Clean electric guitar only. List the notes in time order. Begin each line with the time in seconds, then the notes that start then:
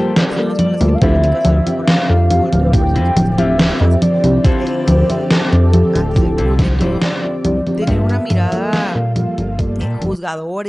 Already playing: A#3 F4 G4 A4 G5
0.16 F5
0.59 D5
1.02 C4 E4 F4 G4
2.52 muted clean electric guitar stroke
2.73 muted clean electric guitar stroke
2.95 C4 E4 F4 G4
3.38 C4 E4 F4 G4
4.44 C4 E4 F4 A4
5.95 muted clean electric guitar stroke
6.16 muted clean electric guitar stroke
6.38 C4 E4 F4 A4
6.80 C4 E4 F4 G4
7.87 A#3 F4 G4 A4
9.38 muted clean electric guitar stroke
9.59 muted clean electric guitar stroke
9.80 A#3 F4 G4 A4